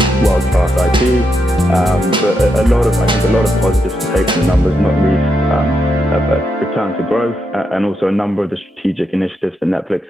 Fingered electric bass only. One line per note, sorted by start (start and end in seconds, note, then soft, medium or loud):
0.00 0.48 C2 medium
0.52 1.55 C2 medium
1.58 1.80 F2 medium
1.86 1.97 G1 medium
2.39 2.61 C2 medium
2.65 3.69 A#1 medium
4.41 4.50 A1 medium
4.53 6.37 D2 medium